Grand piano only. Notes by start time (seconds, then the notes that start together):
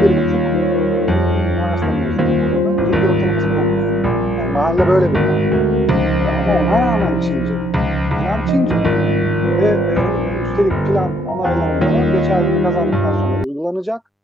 Already playing: D#2
1.08 F2
1.82 D#2
2.19 D#2
2.78 A1
2.93 G#1
4.04 A#1
4.78 G1
5.15 G#1
5.52 D2
5.89 C#2
7.00 C2
7.74 C#2
8.11 C#2
8.70 A1
8.85 G#1
9.96 A#1
10.70 G1
11.44 E2
11.81 D#2
12.92 G2